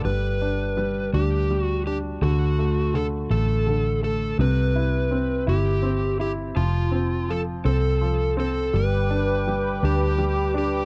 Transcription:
0.04 fingered electric bass G1, grand piano G3, electric slide guitar B4
0.42 grand piano D4
0.77 grand piano G3
1.13 fingered electric bass D2, grand piano D4, electric slide guitar G4
1.50 grand piano G3
1.61 electric slide guitar F#4
1.87 grand piano D4, electric slide guitar G4
2.22 fingered electric bass D2, grand piano D3, electric slide guitar F#4
2.59 grand piano A3
2.94 grand piano D3, electric slide guitar A4
3.30 fingered electric bass A1, grand piano A3, electric slide guitar A4
3.67 grand piano D3
4.02 grand piano A3, electric slide guitar A4
4.39 fingered electric bass C2, grand piano C3, electric slide guitar B4
4.75 grand piano E4
5.11 grand piano C4
5.47 fingered electric bass G1, grand piano E4, electric slide guitar G4
5.83 grand piano C4
6.19 grand piano E4, electric slide guitar G4
6.56 fingered electric bass F1, grand piano F3, electric slide guitar F4
6.92 grand piano C4
7.29 grand piano F3, electric slide guitar A4
7.64 fingered electric bass C2, grand piano C4, electric slide guitar A4
8.01 grand piano F3
8.37 grand piano C4, electric slide guitar A4
8.73 fingered electric bass G1, grand piano G3, analog synth pad B4 G5 D6, electric slide guitar B4
9.10 grand piano D4
9.47 grand piano G3
9.83 fingered electric bass D2, grand piano D4, electric slide guitar G4
10.18 grand piano G3
10.54 grand piano D4, electric slide guitar G4

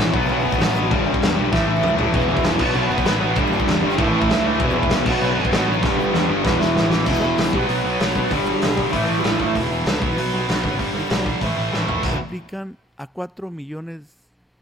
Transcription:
Already playing: picked electric bass A1, overdriven electric guitar E2 B2 E3, distorted electric guitar E2 B2 E3
0.14 picked electric bass B1, distorted electric guitar B2 F#3 B3, kick
0.28 picked electric bass B1, distorted electric guitar B2 F#3 B3, crash
0.44 picked electric bass F#1, distorted electric guitar B2 F#3 B3
0.52 kick
0.60 picked electric bass A1, distorted electric guitar B2 F#3 B3, snare, crash
0.73 distorted electric guitar B2 F#3 B3
0.89 picked electric bass G1, distorted electric guitar G2 D3 G3, kick, crash
1.04 picked electric bass G1, distorted electric guitar G2 D3 G3
1.14 kick
1.20 picked electric bass E2, distorted electric guitar G2 D3 G3, snare, crash
1.34 picked electric bass B1, distorted electric guitar G2 D3 G3
1.51 picked electric bass A1, distorted electric guitar A2 E3 A3, kick, snare
1.66 distorted electric guitar A2 E3 A3
1.81 picked electric bass C#2, distorted electric guitar A2 E3 A3, mid tom
1.97 distorted electric guitar A2 E3 A3, floor tom
2.13 picked electric bass E1, distorted electric guitar E2 B2 E3, kick, crash
2.29 picked electric bass E1, distorted electric guitar E2 B2 E3
2.37 kick
2.44 picked electric bass E1, distorted electric guitar E2 B2 E3, snare, crash
2.59 picked electric bass B1, distorted electric guitar B2 F#3 B3, kick, crash
2.75 picked electric bass B1, distorted electric guitar B2 F#3 B3, crash
2.90 picked electric bass F#1, distorted electric guitar B2 F#3 B3
2.98 kick
3.05 picked electric bass A1, distorted electric guitar B2 F#3 B3, snare, crash
3.20 distorted electric guitar B2 F#3 B3
3.35 picked electric bass G1, distorted electric guitar G2 D3 G3, kick, crash
3.51 picked electric bass G1, distorted electric guitar G2 D3 G3
3.60 kick
3.67 picked electric bass E2, distorted electric guitar G2 D3 G3, snare, crash
3.82 picked electric bass G1, distorted electric guitar G2 D3 G3
3.98 picked electric bass A1, distorted electric guitar A2 E3 A3, kick, crash
4.13 distorted electric guitar A2 E3 A3
4.22 kick
4.29 picked electric bass C#2, distorted electric guitar A2 E3 A3, snare, crash
4.45 distorted electric guitar A2 E3 A3
4.60 picked electric bass E1, distorted electric guitar E2 B2 E3, kick, crash
4.75 picked electric bass E1, distorted electric guitar E2 B2 E3
4.83 kick
4.90 picked electric bass C#2, distorted electric guitar E2 B2 E3, snare, crash
5.06 picked electric bass B1, distorted electric guitar B2 F#3 B3, kick, crash
5.21 picked electric bass B1, distorted electric guitar B2 F#3 B3, crash
5.37 picked electric bass F#1, distorted electric guitar B2 F#3 B3
5.45 kick
5.52 picked electric bass A1, distorted electric guitar B2 F#3 B3, snare, crash
5.68 distorted electric guitar B2 F#3 B3
5.83 picked electric bass G1, distorted electric guitar G2 D3 G3, kick, snare
5.98 picked electric bass G1, distorted electric guitar G2 D3 G3
6.12 picked electric bass E2, distorted electric guitar G2 D3 G3, snare
6.29 picked electric bass G1, distorted electric guitar G2 D3 G3
6.43 picked electric bass E1, distorted electric guitar E2 B2 E3, kick, snare
6.58 distorted electric guitar E2 B2 E3, snare
6.76 picked electric bass A1, distorted electric guitar E2 B2 E3, snare
6.89 distorted electric guitar E2 B2 E3, snare
7.05 picked electric bass E1, distorted electric guitar E2 B2 E3, kick, crash
7.20 picked electric bass E1, distorted electric guitar E2 B2 E3
7.37 picked electric bass C#2, distorted electric guitar E2 B2 E3, snare, open hi-hat
7.53 picked electric bass B1, distorted electric guitar B2 F#3 B3, kick
7.68 picked electric bass B1, distorted electric guitar B2 F#3 B3, open hi-hat
7.84 picked electric bass B1, distorted electric guitar B2 F#3 B3
8.00 picked electric bass B1, distorted electric guitar B2 F#3 B3, snare, open hi-hat
8.15 picked electric bass B1, distorted electric guitar B2 F#3 B3, kick
8.31 picked electric bass G1, distorted electric guitar G2 D3 G3, kick, open hi-hat
8.47 distorted electric guitar G2 D3 G3
8.61 picked electric bass B1, distorted electric guitar G2 D3 G3, snare, open hi-hat
8.77 distorted electric guitar G2 D3 G3, kick
8.91 picked electric bass A1, distorted electric guitar A2 E3 A3, kick, open hi-hat
9.07 picked electric bass A1, distorted electric guitar A2 E3 A3
9.22 picked electric bass A1, distorted electric guitar A2 E3 A3, snare, open hi-hat
9.38 picked electric bass F#1, distorted electric guitar A2 E3 A3, kick
9.54 picked electric bass E1, distorted electric guitar E2 B2 E3, kick, open hi-hat
9.70 picked electric bass E1, distorted electric guitar E2 B2 E3
9.85 picked electric bass C#2, distorted electric guitar E2 B2 E3, snare, open hi-hat
10.02 picked electric bass B1, distorted electric guitar B2 F#3 B3, kick
10.17 picked electric bass B1, distorted electric guitar B2 F#3 B3, open hi-hat
10.33 picked electric bass B1, distorted electric guitar B2 F#3 B3
10.49 picked electric bass B1, distorted electric guitar B2 F#3 B3, snare, open hi-hat
10.63 picked electric bass G#1, distorted electric guitar B2 F#3 B3, kick
10.78 picked electric bass G1, distorted electric guitar G2 D3 G3, kick, open hi-hat
10.95 distorted electric guitar G2 D3 G3
11.10 picked electric bass B1, distorted electric guitar G2 D3 G3, snare, open hi-hat
11.25 distorted electric guitar G2 D3 G3, kick
11.40 picked electric bass A1, distorted electric guitar A2 E3 A3, kick, open hi-hat
11.56 picked electric bass A1, distorted electric guitar A2 E3 A3
11.72 picked electric bass A1, distorted electric guitar A2 E3 A3, snare
11.88 picked electric bass F#1, distorted electric guitar A2 E3 A3, floor tom
12.03 picked electric bass E1, distorted electric guitar E2 B2 E3, kick, splash

